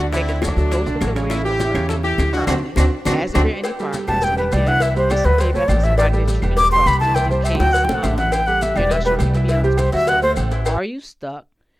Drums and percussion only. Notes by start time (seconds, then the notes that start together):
0.13 high bongo, high conga, high timbale, maracas
0.27 high conga, high timbale, maracas
0.42 high bongo, high conga, high timbale, claves, maracas
0.57 high bongo, high conga, maracas
0.71 high bongo, high timbale, maracas
0.87 high bongo, maracas
1.01 high bongo, low bongo, high conga, high timbale, low timbale, claves, maracas
1.16 high bongo, high timbale, maracas
1.30 high bongo, high timbale, claves, maracas
1.45 high conga, maracas
1.60 high bongo, high conga, high timbale, maracas
1.74 high bongo, low conga, high timbale, claves, maracas
1.89 high bongo, high conga, low conga, high timbale, maracas
2.03 high bongo, high conga, maracas
2.18 high bongo, low bongo, high conga, high timbale, claves, maracas
2.33 high bongo, maracas
2.47 low bongo, high conga, high timbale, claves, maracas
2.76 low bongo, high conga, high timbale, claves, maracas
3.05 low bongo, high conga, high timbale, claves, maracas
3.35 low bongo, high conga, high timbale, claves, maracas
3.64 cowbell, high conga, low agogo, claves, maracas
3.79 high conga, maracas
3.93 cowbell, high conga, low agogo, maracas
4.08 low conga, low agogo, claves, maracas
4.22 cowbell, high conga, low conga, maracas
4.38 high conga, low agogo, maracas
4.52 cowbell, high conga, low timbale, low agogo, claves, maracas
4.67 cowbell, maracas
4.80 cowbell, low agogo, maracas
4.96 maracas
5.10 cowbell, high conga, low agogo, claves, maracas
5.24 cowbell, maracas
5.38 cowbell, high conga, low agogo, maracas
5.54 high conga, maracas
5.68 cowbell, high conga, low timbale, low agogo, claves, maracas
5.83 cowbell, maracas
5.98 cowbell, low agogo, claves, maracas
6.13 maracas
6.28 cowbell, high conga, low agogo, maracas
6.42 low conga, low agogo, claves, maracas
6.57 cowbell, high conga, low conga, maracas
6.73 low agogo, maracas
6.86 cowbell, high conga, low agogo, claves, maracas
7.01 cowbell, high conga, maracas
7.16 cowbell, high conga, low agogo, maracas
7.26 high conga
7.31 maracas
7.45 cowbell, low agogo, claves, maracas
7.55 low conga
7.60 cowbell, high bongo, maracas
7.65 low conga
7.74 cowbell, low agogo, maracas
7.85 low conga
7.89 low bongo, maracas
8.03 cowbell, low bongo, low conga, low agogo, claves, maracas
8.13 low conga
8.18 cowbell, low bongo, maracas
8.23 low conga
8.32 cowbell, high conga, low agogo, claves, maracas
8.47 high conga, maracas
8.61 cowbell, high conga, low agogo, maracas
8.76 low conga, low agogo, claves, maracas
8.91 cowbell, high conga, low conga, maracas
9.05 high conga, low agogo, maracas
9.19 cowbell, high conga, low timbale, low agogo, claves, maracas
9.34 cowbell, maracas
9.48 cowbell, low agogo, maracas
9.64 maracas
9.77 cowbell, high conga, low agogo, claves, maracas
9.92 cowbell, maracas
10.07 cowbell, high conga, low agogo, maracas
10.22 maracas
10.36 cowbell, high conga, low agogo, claves, maracas
10.51 cowbell, high conga, maracas
10.66 cowbell, high conga, low agogo, claves, maracas